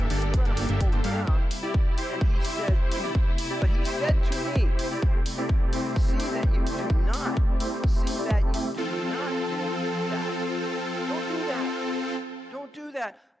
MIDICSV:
0, 0, Header, 1, 5, 480
1, 0, Start_track
1, 0, Key_signature, -1, "major"
1, 0, Tempo, 468750
1, 1305, Time_signature, 4, 2, 24, 8
1, 13450, End_track
2, 0, Start_track
2, 0, Title_t, "Supersaw synth"
2, 0, Program_c, 0, 81
2, 106, Note_on_c, 0, 58, 77
2, 106, Note_on_c, 0, 62, 67
2, 106, Note_on_c, 0, 74, 83
2, 107, Note_on_c, 0, 67, 72
2, 107, Note_on_c, 0, 69, 73
2, 436, Note_off_c, 0, 58, 0
2, 436, Note_off_c, 0, 62, 0
2, 436, Note_off_c, 0, 74, 0
2, 437, Note_off_c, 0, 67, 0
2, 437, Note_off_c, 0, 69, 0
2, 466, Note_on_c, 0, 58, 86
2, 466, Note_on_c, 0, 62, 80
2, 466, Note_on_c, 0, 67, 82
2, 466, Note_on_c, 0, 69, 80
2, 466, Note_on_c, 0, 74, 92
2, 681, Note_off_c, 0, 58, 0
2, 681, Note_off_c, 0, 62, 0
2, 681, Note_off_c, 0, 67, 0
2, 681, Note_off_c, 0, 69, 0
2, 681, Note_off_c, 0, 74, 0
2, 705, Note_on_c, 0, 58, 92
2, 705, Note_on_c, 0, 62, 81
2, 706, Note_on_c, 0, 67, 83
2, 706, Note_on_c, 0, 69, 81
2, 706, Note_on_c, 0, 76, 96
2, 916, Note_off_c, 0, 58, 0
2, 916, Note_off_c, 0, 62, 0
2, 916, Note_off_c, 0, 67, 0
2, 916, Note_off_c, 0, 69, 0
2, 916, Note_off_c, 0, 76, 0
2, 944, Note_on_c, 0, 72, 101
2, 945, Note_on_c, 0, 58, 90
2, 945, Note_on_c, 0, 62, 84
2, 945, Note_on_c, 0, 67, 80
2, 945, Note_on_c, 0, 69, 83
2, 1036, Note_off_c, 0, 58, 0
2, 1036, Note_off_c, 0, 62, 0
2, 1036, Note_off_c, 0, 67, 0
2, 1036, Note_off_c, 0, 69, 0
2, 1036, Note_off_c, 0, 72, 0
2, 1064, Note_on_c, 0, 58, 82
2, 1064, Note_on_c, 0, 62, 76
2, 1064, Note_on_c, 0, 67, 77
2, 1064, Note_on_c, 0, 69, 76
2, 1064, Note_on_c, 0, 77, 90
2, 1226, Note_off_c, 0, 58, 0
2, 1226, Note_off_c, 0, 62, 0
2, 1226, Note_off_c, 0, 67, 0
2, 1226, Note_off_c, 0, 69, 0
2, 1227, Note_off_c, 0, 77, 0
2, 1305, Note_on_c, 0, 67, 76
2, 1306, Note_on_c, 0, 64, 84
2, 1306, Note_on_c, 0, 72, 92
2, 1467, Note_off_c, 0, 64, 0
2, 1467, Note_off_c, 0, 67, 0
2, 1467, Note_off_c, 0, 72, 0
2, 1665, Note_on_c, 0, 64, 85
2, 1665, Note_on_c, 0, 67, 78
2, 1665, Note_on_c, 0, 74, 92
2, 1996, Note_off_c, 0, 64, 0
2, 1996, Note_off_c, 0, 67, 0
2, 1996, Note_off_c, 0, 74, 0
2, 2025, Note_on_c, 0, 64, 77
2, 2025, Note_on_c, 0, 67, 68
2, 2025, Note_on_c, 0, 72, 82
2, 2356, Note_off_c, 0, 64, 0
2, 2356, Note_off_c, 0, 67, 0
2, 2356, Note_off_c, 0, 72, 0
2, 2385, Note_on_c, 0, 64, 82
2, 2385, Note_on_c, 0, 72, 92
2, 2386, Note_on_c, 0, 67, 75
2, 2601, Note_off_c, 0, 64, 0
2, 2601, Note_off_c, 0, 67, 0
2, 2601, Note_off_c, 0, 72, 0
2, 2626, Note_on_c, 0, 64, 75
2, 2626, Note_on_c, 0, 67, 69
2, 2626, Note_on_c, 0, 76, 82
2, 2716, Note_off_c, 0, 64, 0
2, 2716, Note_off_c, 0, 67, 0
2, 2716, Note_off_c, 0, 76, 0
2, 2746, Note_on_c, 0, 72, 93
2, 3077, Note_off_c, 0, 72, 0
2, 3105, Note_on_c, 0, 64, 96
2, 3105, Note_on_c, 0, 67, 84
2, 3105, Note_on_c, 0, 74, 105
2, 3196, Note_off_c, 0, 64, 0
2, 3196, Note_off_c, 0, 67, 0
2, 3196, Note_off_c, 0, 74, 0
2, 3585, Note_on_c, 0, 67, 79
2, 3585, Note_on_c, 0, 74, 88
2, 3586, Note_on_c, 0, 64, 83
2, 3916, Note_off_c, 0, 64, 0
2, 3916, Note_off_c, 0, 67, 0
2, 3916, Note_off_c, 0, 74, 0
2, 3945, Note_on_c, 0, 64, 75
2, 3946, Note_on_c, 0, 67, 69
2, 3946, Note_on_c, 0, 72, 82
2, 4276, Note_off_c, 0, 64, 0
2, 4276, Note_off_c, 0, 67, 0
2, 4276, Note_off_c, 0, 72, 0
2, 4306, Note_on_c, 0, 64, 85
2, 4306, Note_on_c, 0, 67, 79
2, 4306, Note_on_c, 0, 72, 93
2, 4521, Note_off_c, 0, 64, 0
2, 4521, Note_off_c, 0, 67, 0
2, 4521, Note_off_c, 0, 72, 0
2, 4547, Note_on_c, 0, 64, 73
2, 4547, Note_on_c, 0, 67, 65
2, 4547, Note_on_c, 0, 76, 83
2, 4637, Note_off_c, 0, 64, 0
2, 4637, Note_off_c, 0, 67, 0
2, 4637, Note_off_c, 0, 76, 0
2, 4667, Note_on_c, 0, 67, 73
2, 4997, Note_off_c, 0, 67, 0
2, 5026, Note_on_c, 0, 67, 84
2, 5027, Note_on_c, 0, 64, 95
2, 5027, Note_on_c, 0, 74, 102
2, 5117, Note_off_c, 0, 64, 0
2, 5117, Note_off_c, 0, 67, 0
2, 5117, Note_off_c, 0, 74, 0
2, 5146, Note_on_c, 0, 60, 75
2, 5146, Note_on_c, 0, 67, 78
2, 5147, Note_on_c, 0, 57, 81
2, 5307, Note_off_c, 0, 60, 0
2, 5307, Note_off_c, 0, 67, 0
2, 5308, Note_off_c, 0, 57, 0
2, 5506, Note_on_c, 0, 67, 76
2, 5507, Note_on_c, 0, 57, 81
2, 5507, Note_on_c, 0, 60, 79
2, 5507, Note_on_c, 0, 64, 74
2, 5507, Note_on_c, 0, 74, 96
2, 5836, Note_off_c, 0, 67, 0
2, 5837, Note_off_c, 0, 57, 0
2, 5837, Note_off_c, 0, 60, 0
2, 5837, Note_off_c, 0, 64, 0
2, 5837, Note_off_c, 0, 74, 0
2, 5865, Note_on_c, 0, 64, 72
2, 5865, Note_on_c, 0, 67, 67
2, 5866, Note_on_c, 0, 57, 77
2, 5866, Note_on_c, 0, 60, 71
2, 5866, Note_on_c, 0, 72, 81
2, 6196, Note_off_c, 0, 57, 0
2, 6196, Note_off_c, 0, 60, 0
2, 6196, Note_off_c, 0, 64, 0
2, 6196, Note_off_c, 0, 67, 0
2, 6196, Note_off_c, 0, 72, 0
2, 6226, Note_on_c, 0, 57, 83
2, 6226, Note_on_c, 0, 60, 75
2, 6226, Note_on_c, 0, 64, 80
2, 6226, Note_on_c, 0, 67, 77
2, 6226, Note_on_c, 0, 72, 94
2, 6441, Note_off_c, 0, 57, 0
2, 6441, Note_off_c, 0, 60, 0
2, 6441, Note_off_c, 0, 64, 0
2, 6441, Note_off_c, 0, 67, 0
2, 6441, Note_off_c, 0, 72, 0
2, 6465, Note_on_c, 0, 64, 68
2, 6465, Note_on_c, 0, 76, 83
2, 6466, Note_on_c, 0, 57, 73
2, 6466, Note_on_c, 0, 60, 68
2, 6466, Note_on_c, 0, 67, 69
2, 6556, Note_off_c, 0, 57, 0
2, 6556, Note_off_c, 0, 60, 0
2, 6556, Note_off_c, 0, 64, 0
2, 6556, Note_off_c, 0, 67, 0
2, 6556, Note_off_c, 0, 76, 0
2, 6585, Note_on_c, 0, 64, 70
2, 6586, Note_on_c, 0, 57, 86
2, 6586, Note_on_c, 0, 60, 72
2, 6586, Note_on_c, 0, 67, 70
2, 6586, Note_on_c, 0, 72, 92
2, 6916, Note_off_c, 0, 57, 0
2, 6916, Note_off_c, 0, 60, 0
2, 6916, Note_off_c, 0, 64, 0
2, 6916, Note_off_c, 0, 67, 0
2, 6916, Note_off_c, 0, 72, 0
2, 6944, Note_on_c, 0, 60, 81
2, 6944, Note_on_c, 0, 64, 86
2, 6945, Note_on_c, 0, 57, 89
2, 6945, Note_on_c, 0, 67, 82
2, 6945, Note_on_c, 0, 74, 100
2, 7035, Note_off_c, 0, 64, 0
2, 7036, Note_off_c, 0, 57, 0
2, 7036, Note_off_c, 0, 60, 0
2, 7036, Note_off_c, 0, 67, 0
2, 7036, Note_off_c, 0, 74, 0
2, 7066, Note_on_c, 0, 57, 81
2, 7066, Note_on_c, 0, 60, 76
2, 7066, Note_on_c, 0, 72, 93
2, 7067, Note_on_c, 0, 64, 77
2, 7067, Note_on_c, 0, 67, 72
2, 7227, Note_off_c, 0, 57, 0
2, 7227, Note_off_c, 0, 60, 0
2, 7227, Note_off_c, 0, 72, 0
2, 7228, Note_off_c, 0, 64, 0
2, 7228, Note_off_c, 0, 67, 0
2, 7425, Note_on_c, 0, 60, 78
2, 7426, Note_on_c, 0, 57, 81
2, 7426, Note_on_c, 0, 64, 77
2, 7426, Note_on_c, 0, 67, 73
2, 7426, Note_on_c, 0, 74, 94
2, 7756, Note_off_c, 0, 57, 0
2, 7756, Note_off_c, 0, 60, 0
2, 7756, Note_off_c, 0, 64, 0
2, 7756, Note_off_c, 0, 67, 0
2, 7756, Note_off_c, 0, 74, 0
2, 7784, Note_on_c, 0, 57, 74
2, 7784, Note_on_c, 0, 64, 66
2, 7784, Note_on_c, 0, 67, 70
2, 7784, Note_on_c, 0, 72, 82
2, 7785, Note_on_c, 0, 60, 70
2, 8115, Note_off_c, 0, 57, 0
2, 8115, Note_off_c, 0, 67, 0
2, 8116, Note_off_c, 0, 60, 0
2, 8116, Note_off_c, 0, 64, 0
2, 8116, Note_off_c, 0, 72, 0
2, 8144, Note_on_c, 0, 57, 83
2, 8144, Note_on_c, 0, 60, 77
2, 8144, Note_on_c, 0, 64, 75
2, 8144, Note_on_c, 0, 67, 75
2, 8144, Note_on_c, 0, 72, 92
2, 8360, Note_off_c, 0, 57, 0
2, 8360, Note_off_c, 0, 60, 0
2, 8360, Note_off_c, 0, 64, 0
2, 8360, Note_off_c, 0, 67, 0
2, 8360, Note_off_c, 0, 72, 0
2, 8383, Note_on_c, 0, 57, 88
2, 8383, Note_on_c, 0, 67, 82
2, 8384, Note_on_c, 0, 60, 82
2, 8384, Note_on_c, 0, 64, 82
2, 8384, Note_on_c, 0, 74, 101
2, 8595, Note_off_c, 0, 57, 0
2, 8595, Note_off_c, 0, 60, 0
2, 8595, Note_off_c, 0, 64, 0
2, 8595, Note_off_c, 0, 67, 0
2, 8595, Note_off_c, 0, 74, 0
2, 8624, Note_on_c, 0, 57, 90
2, 8624, Note_on_c, 0, 60, 82
2, 8624, Note_on_c, 0, 64, 85
2, 8624, Note_on_c, 0, 67, 84
2, 8624, Note_on_c, 0, 69, 97
2, 8715, Note_off_c, 0, 57, 0
2, 8715, Note_off_c, 0, 60, 0
2, 8715, Note_off_c, 0, 64, 0
2, 8715, Note_off_c, 0, 67, 0
2, 8715, Note_off_c, 0, 69, 0
2, 8744, Note_on_c, 0, 57, 80
2, 8744, Note_on_c, 0, 60, 76
2, 8744, Note_on_c, 0, 64, 75
2, 8744, Note_on_c, 0, 67, 77
2, 8744, Note_on_c, 0, 76, 90
2, 8906, Note_off_c, 0, 57, 0
2, 8906, Note_off_c, 0, 60, 0
2, 8906, Note_off_c, 0, 64, 0
2, 8906, Note_off_c, 0, 67, 0
2, 8906, Note_off_c, 0, 76, 0
2, 8984, Note_on_c, 0, 60, 82
2, 8984, Note_on_c, 0, 65, 73
2, 8984, Note_on_c, 0, 69, 83
2, 12444, Note_off_c, 0, 60, 0
2, 12444, Note_off_c, 0, 65, 0
2, 12444, Note_off_c, 0, 69, 0
2, 13450, End_track
3, 0, Start_track
3, 0, Title_t, "String section"
3, 0, Program_c, 1, 48
3, 0, Note_on_c, 1, 58, 71
3, 0, Note_on_c, 1, 67, 89
3, 0, Note_on_c, 1, 69, 82
3, 1263, Note_off_c, 1, 67, 0
3, 1266, Note_off_c, 1, 58, 0
3, 1266, Note_off_c, 1, 69, 0
3, 1304, Note_on_c, 1, 55, 68
3, 1304, Note_on_c, 1, 64, 85
3, 1305, Note_on_c, 1, 48, 80
3, 3205, Note_off_c, 1, 55, 0
3, 3224, Note_on_c, 1, 57, 72
3, 5106, Note_off_c, 1, 64, 0
3, 5144, Note_on_c, 1, 55, 72
3, 8943, Note_off_c, 1, 57, 0
3, 8944, Note_off_c, 1, 48, 0
3, 8945, Note_off_c, 1, 55, 0
3, 8983, Note_on_c, 1, 69, 83
3, 8984, Note_on_c, 1, 53, 75
3, 8984, Note_on_c, 1, 60, 69
3, 12443, Note_off_c, 1, 69, 0
3, 12444, Note_off_c, 1, 53, 0
3, 12444, Note_off_c, 1, 60, 0
3, 13450, End_track
4, 0, Start_track
4, 0, Title_t, "Analog synth bass"
4, 0, Program_c, 2, 38
4, 106, Note_on_c, 2, 31, 94
4, 441, Note_off_c, 2, 31, 0
4, 466, Note_on_c, 2, 31, 92
4, 681, Note_off_c, 2, 31, 0
4, 707, Note_on_c, 2, 31, 93
4, 921, Note_off_c, 2, 31, 0
4, 947, Note_on_c, 2, 31, 88
4, 1041, Note_off_c, 2, 31, 0
4, 1066, Note_on_c, 2, 43, 93
4, 1281, Note_off_c, 2, 43, 0
4, 13450, End_track
5, 0, Start_track
5, 0, Title_t, "Drums"
5, 104, Note_on_c, 9, 46, 89
5, 206, Note_off_c, 9, 46, 0
5, 225, Note_on_c, 9, 42, 34
5, 327, Note_off_c, 9, 42, 0
5, 345, Note_on_c, 9, 36, 112
5, 345, Note_on_c, 9, 42, 82
5, 447, Note_off_c, 9, 36, 0
5, 447, Note_off_c, 9, 42, 0
5, 464, Note_on_c, 9, 42, 35
5, 567, Note_off_c, 9, 42, 0
5, 584, Note_on_c, 9, 46, 99
5, 686, Note_off_c, 9, 46, 0
5, 704, Note_on_c, 9, 42, 35
5, 807, Note_off_c, 9, 42, 0
5, 824, Note_on_c, 9, 42, 76
5, 825, Note_on_c, 9, 36, 116
5, 927, Note_off_c, 9, 36, 0
5, 927, Note_off_c, 9, 42, 0
5, 945, Note_on_c, 9, 42, 34
5, 1047, Note_off_c, 9, 42, 0
5, 1065, Note_on_c, 9, 46, 90
5, 1168, Note_off_c, 9, 46, 0
5, 1305, Note_on_c, 9, 36, 108
5, 1407, Note_off_c, 9, 36, 0
5, 1545, Note_on_c, 9, 46, 92
5, 1648, Note_off_c, 9, 46, 0
5, 1785, Note_on_c, 9, 36, 108
5, 1887, Note_off_c, 9, 36, 0
5, 2024, Note_on_c, 9, 46, 82
5, 2126, Note_off_c, 9, 46, 0
5, 2265, Note_on_c, 9, 36, 109
5, 2367, Note_off_c, 9, 36, 0
5, 2504, Note_on_c, 9, 46, 91
5, 2607, Note_off_c, 9, 46, 0
5, 2745, Note_on_c, 9, 36, 112
5, 2847, Note_off_c, 9, 36, 0
5, 2985, Note_on_c, 9, 46, 86
5, 3087, Note_off_c, 9, 46, 0
5, 3225, Note_on_c, 9, 36, 106
5, 3327, Note_off_c, 9, 36, 0
5, 3464, Note_on_c, 9, 46, 93
5, 3567, Note_off_c, 9, 46, 0
5, 3705, Note_on_c, 9, 36, 100
5, 3807, Note_off_c, 9, 36, 0
5, 3946, Note_on_c, 9, 46, 76
5, 4048, Note_off_c, 9, 46, 0
5, 4185, Note_on_c, 9, 36, 105
5, 4287, Note_off_c, 9, 36, 0
5, 4424, Note_on_c, 9, 46, 94
5, 4527, Note_off_c, 9, 46, 0
5, 4665, Note_on_c, 9, 36, 104
5, 4767, Note_off_c, 9, 36, 0
5, 4905, Note_on_c, 9, 46, 83
5, 5007, Note_off_c, 9, 46, 0
5, 5145, Note_on_c, 9, 36, 103
5, 5248, Note_off_c, 9, 36, 0
5, 5384, Note_on_c, 9, 46, 89
5, 5487, Note_off_c, 9, 46, 0
5, 5625, Note_on_c, 9, 36, 105
5, 5727, Note_off_c, 9, 36, 0
5, 5865, Note_on_c, 9, 46, 78
5, 5967, Note_off_c, 9, 46, 0
5, 6105, Note_on_c, 9, 36, 98
5, 6207, Note_off_c, 9, 36, 0
5, 6345, Note_on_c, 9, 46, 89
5, 6448, Note_off_c, 9, 46, 0
5, 6585, Note_on_c, 9, 36, 105
5, 6687, Note_off_c, 9, 36, 0
5, 6826, Note_on_c, 9, 46, 77
5, 6928, Note_off_c, 9, 46, 0
5, 7065, Note_on_c, 9, 36, 104
5, 7167, Note_off_c, 9, 36, 0
5, 7306, Note_on_c, 9, 46, 89
5, 7408, Note_off_c, 9, 46, 0
5, 7544, Note_on_c, 9, 36, 103
5, 7647, Note_off_c, 9, 36, 0
5, 7785, Note_on_c, 9, 46, 81
5, 7888, Note_off_c, 9, 46, 0
5, 8024, Note_on_c, 9, 36, 101
5, 8127, Note_off_c, 9, 36, 0
5, 8263, Note_on_c, 9, 46, 88
5, 8366, Note_off_c, 9, 46, 0
5, 8504, Note_on_c, 9, 36, 103
5, 8606, Note_off_c, 9, 36, 0
5, 8743, Note_on_c, 9, 46, 85
5, 8846, Note_off_c, 9, 46, 0
5, 13450, End_track
0, 0, End_of_file